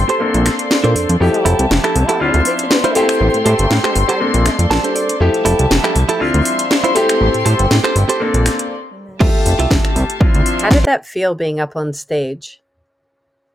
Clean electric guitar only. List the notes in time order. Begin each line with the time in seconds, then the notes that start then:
0.09 G4 A4 C5
0.84 D4 A4 C5
1.45 E4 G4 A4
1.84 E4 G4 A4
2.09 E4 G4 A4
2.84 E4 F4 C5
2.95 G4 A4 C5
3.45 G4 A4 C5
3.84 G4 A4 C5
4.09 G4 A4 C5
4.71 A5
4.84 D4 A4 C5
4.96 D5
5.45 E4 G4 A4
5.84 E4 G4 A4
6.09 E4 G4 A4
6.84 E4 F4 C5
6.95 G4 A4 C5
7.45 G4 A4 C5
7.84 G4 A4 C5
8.09 G4 A4 C5
9.20 F4 G4 A4 E5
9.59 F4 G4 A4 E5
10.21 muted clean electric guitar stroke
10.34 muted clean electric guitar stroke